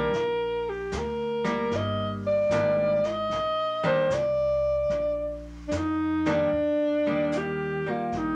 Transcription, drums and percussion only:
0.13 brush sweep, snare
0.92 snare, hi-hat pedal
1.45 snare
1.71 brush sweep, snare
2.51 snare, hi-hat pedal
3.04 snare
3.31 brush sweep, snare
4.10 snare, hi-hat pedal
4.90 brush sweep, snare
5.71 snare, hi-hat pedal
6.25 snare
6.52 brush sweep
7.32 snare, hi-hat pedal
8.12 brush sweep, snare

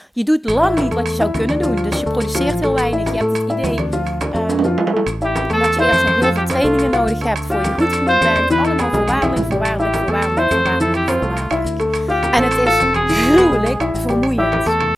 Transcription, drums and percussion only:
0.48 high conga, high timbale, maracas
0.63 high conga, maracas
0.77 high conga, high timbale, maracas
0.91 high conga, high timbale, maracas
1.06 high conga, high timbale, maracas
1.20 high conga, maracas
1.34 high conga, high timbale, maracas
1.49 high conga, high timbale, maracas
1.63 maracas
1.77 high conga, high timbale, maracas
1.92 high conga, high timbale, maracas
2.06 high conga, maracas
2.20 high conga, high timbale, maracas
2.35 high conga, high timbale, maracas
2.49 high conga, maracas
2.64 high conga, high timbale, maracas
2.78 high conga, high timbale, maracas
2.92 high conga, maracas
3.06 high conga, high timbale, maracas
3.21 high conga, high timbale, maracas
3.35 high conga, high timbale, maracas
3.50 high conga, maracas
3.64 high conga, high timbale, low timbale, maracas
3.78 high conga, high timbale, maracas
3.92 high conga, maracas
4.07 high conga, high timbale, maracas
4.21 high conga, high timbale, maracas
4.35 maracas
4.49 high conga, high timbale, maracas
4.59 high timbale
4.64 high conga, maracas
4.68 high timbale
4.78 low timbale
4.87 low timbale
4.97 low timbale
5.07 high conga, high timbale, maracas
5.21 high conga, maracas
5.36 high conga, high timbale, maracas
5.50 high conga, high timbale, maracas
5.64 high conga, high timbale, maracas
5.78 high conga, maracas
5.92 high conga, high timbale, maracas
6.07 high conga, high timbale, maracas
6.22 high conga, maracas
6.36 high conga, high timbale, maracas
6.50 high conga, high timbale, maracas
6.65 maracas
6.79 high conga, high timbale, maracas
6.93 high conga, high timbale, maracas
7.08 high conga, maracas
7.21 high conga, high timbale, maracas
7.36 high conga, high timbale, maracas
7.51 high conga, maracas
7.64 high conga, high timbale, maracas
7.79 high timbale, maracas
7.93 high conga, high timbale, maracas
8.07 high conga, maracas
8.22 high conga, high timbale, maracas
8.36 high conga, high timbale, maracas
8.50 high conga, maracas
8.65 high conga, high timbale, maracas
8.79 high conga, high timbale, maracas
8.94 high conga, maracas
9.08 high conga, high timbale, maracas
9.22 high conga, high timbale, maracas
9.36 low conga, low timbale, maracas
9.51 low conga, high timbale, maracas
9.65 high conga, high timbale, maracas
9.79 high conga, maracas
9.94 high conga, high timbale, maracas
10.08 high conga, high timbale, maracas
10.22 high conga, high timbale, maracas
10.37 high conga, maracas
10.51 high conga, high timbale, maracas
10.65 high conga, high timbale, maracas
10.80 high conga, maracas
10.94 high conga, high timbale, maracas
11.08 high conga, high timbale, maracas
11.23 maracas
11.37 high conga, high timbale, maracas
11.51 high conga, high timbale, maracas
11.66 high conga, maracas
11.80 high conga, high timbale, maracas
11.94 high conga, high timbale, maracas
12.09 high conga, maracas
12.23 high conga, high timbale, maracas
12.37 high conga, high timbale, maracas
12.51 high conga, high timbale, maracas
12.66 high conga, maracas
12.80 high conga, high timbale, maracas
12.94 high conga, high timbale, maracas
13.09 high conga, maracas
13.23 high conga, high timbale, maracas
13.38 high conga, high timbale, maracas
13.52 high conga, maracas
13.66 high conga, high timbale, maracas
13.80 high conga, high timbale, maracas
13.95 high conga, maracas
14.09 high conga, high timbale, maracas
14.23 high conga, high timbale
14.39 high conga
14.52 high conga, high timbale
14.66 high timbale
14.80 high conga, low conga, high timbale

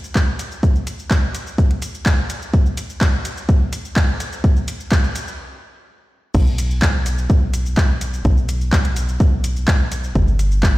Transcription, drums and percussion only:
0.04 shaker
0.15 kick, clap, shaker
0.39 closed hi-hat, shaker
0.52 shaker
0.63 kick, shaker
0.75 shaker
0.87 closed hi-hat, shaker
0.99 shaker
1.11 kick, clap, shaker
1.35 closed hi-hat, shaker
1.47 shaker
1.58 kick, shaker
1.71 closed hi-hat
1.82 closed hi-hat, shaker
1.94 shaker
2.06 kick, clap, shaker
2.30 closed hi-hat, shaker
2.42 shaker
2.54 kick, shaker
2.66 shaker
2.77 closed hi-hat, shaker
2.90 shaker
3.01 kick, clap, shaker
3.25 closed hi-hat, shaker
3.37 shaker
3.49 kick, shaker
3.73 closed hi-hat, shaker
3.85 shaker
3.96 kick, clap, shaker
4.20 closed hi-hat, shaker
4.33 shaker
4.44 kick, shaker
4.56 shaker
4.68 closed hi-hat, shaker
4.80 shaker
4.92 kick, clap, shaker
5.04 shaker
5.16 closed hi-hat, shaker
5.28 shaker
6.35 kick, crash, shaker
6.47 shaker
6.58 closed hi-hat, shaker
6.71 shaker
6.82 kick, clap, shaker
7.06 closed hi-hat, shaker
7.18 shaker
7.30 kick, shaker
7.54 closed hi-hat, shaker
7.66 shaker
7.77 kick, clap, shaker
8.01 closed hi-hat, shaker
8.14 shaker
8.25 kick, shaker
8.37 shaker
8.49 closed hi-hat, shaker
8.61 shaker
8.73 kick, clap, shaker
8.85 closed hi-hat
8.96 closed hi-hat, shaker
9.09 shaker
9.20 kick, shaker
9.44 closed hi-hat, shaker
9.56 shaker
9.68 kick, clap, shaker
9.92 closed hi-hat, shaker
10.04 shaker
10.15 kick, shaker
10.28 shaker
10.39 closed hi-hat, shaker
10.52 shaker
10.63 kick, clap, shaker

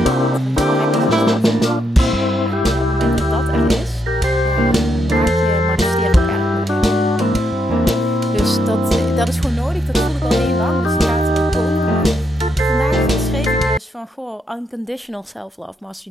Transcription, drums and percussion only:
0.06 kick, ride
0.58 kick, hi-hat pedal, ride
0.93 ride
1.10 snare
1.27 snare
1.44 snare
1.61 snare, hi-hat pedal
1.96 kick, crash
2.13 kick
2.65 kick, snare, hi-hat pedal, ride
3.01 ride
3.17 kick, ride
3.70 kick, snare, hi-hat pedal, ride
4.22 kick, ride
4.74 kick, snare, hi-hat pedal, ride
5.09 ride
5.26 kick, ride
5.78 kick, snare, hi-hat pedal, ride
6.14 kick, ride
6.67 ride
6.83 kick, snare, hi-hat pedal, ride
7.19 ride
7.35 kick, ride
7.87 kick, snare, hi-hat pedal, ride
8.22 ride
8.38 kick, ride
8.91 kick, snare, hi-hat pedal, ride
9.27 ride
9.42 kick, ride
9.95 kick, snare, hi-hat pedal, ride
10.31 snare, ride
11.00 kick, snare, hi-hat pedal, ride
11.36 ride
11.52 kick, ride
12.04 kick, snare, hi-hat pedal, ride
12.40 ride
12.57 kick, ride
12.92 snare
13.09 kick, snare, hi-hat pedal, ride
13.44 ride
13.61 kick, ride

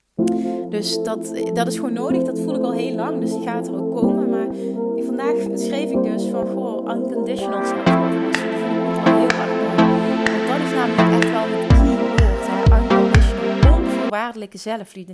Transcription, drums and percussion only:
4.51 finger snap
5.46 finger snap
6.43 finger snap
7.38 finger snap
8.35 finger snap
9.30 finger snap
10.27 finger snap
11.22 finger snap
11.71 kick
12.18 finger snap, kick
12.67 kick
13.14 finger snap, kick
13.62 kick

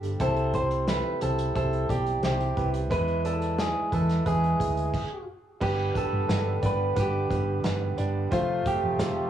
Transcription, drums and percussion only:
0.03 closed hi-hat
0.20 kick, closed hi-hat
0.36 closed hi-hat
0.54 kick, closed hi-hat
0.71 closed hi-hat
0.88 snare, closed hi-hat
1.21 closed hi-hat
1.39 closed hi-hat
1.55 kick, closed hi-hat
1.73 closed hi-hat
1.89 kick, closed hi-hat
2.06 closed hi-hat
2.23 snare, closed hi-hat
2.40 closed hi-hat
2.57 kick, closed hi-hat
2.74 closed hi-hat
2.91 kick, closed hi-hat
3.08 closed hi-hat
3.25 closed hi-hat
3.42 closed hi-hat
3.58 snare, closed hi-hat
3.92 kick, closed hi-hat
4.09 snare, closed hi-hat
4.26 kick, closed hi-hat
4.44 closed hi-hat
4.60 kick, closed hi-hat
4.77 closed hi-hat
4.94 kick, crash
5.61 kick, crash
5.95 kick, closed hi-hat
6.29 snare, closed hi-hat
6.63 kick, closed hi-hat
6.97 kick, closed hi-hat
7.31 kick, closed hi-hat
7.64 snare, closed hi-hat
7.98 closed hi-hat
8.32 kick, closed hi-hat
8.66 kick, closed hi-hat
8.99 snare, closed hi-hat

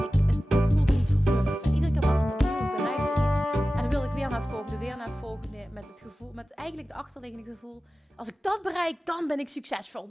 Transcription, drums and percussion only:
0.13 closed hi-hat
0.32 closed hi-hat
0.51 closed hi-hat
0.70 closed hi-hat
0.87 kick, snare, closed hi-hat
1.08 closed hi-hat
1.26 open hi-hat
1.64 closed hi-hat
1.83 closed hi-hat
2.02 closed hi-hat
2.39 kick, snare, closed hi-hat
2.58 closed hi-hat
2.78 open hi-hat
3.16 closed hi-hat
3.35 closed hi-hat
3.54 closed hi-hat
3.91 kick, snare, closed hi-hat
4.11 closed hi-hat
4.30 closed hi-hat
4.49 closed hi-hat
4.68 closed hi-hat
4.87 closed hi-hat
5.06 closed hi-hat
5.43 kick, snare, closed hi-hat
5.62 closed hi-hat
5.82 open hi-hat
6.20 closed hi-hat
6.39 closed hi-hat
6.58 closed hi-hat
6.94 kick, snare, closed hi-hat
7.15 closed hi-hat
7.34 closed hi-hat
7.53 closed hi-hat
7.71 closed hi-hat
7.91 closed hi-hat
8.10 closed hi-hat
8.48 kick, high tom
8.67 mid tom
8.86 mid tom
9.05 floor tom

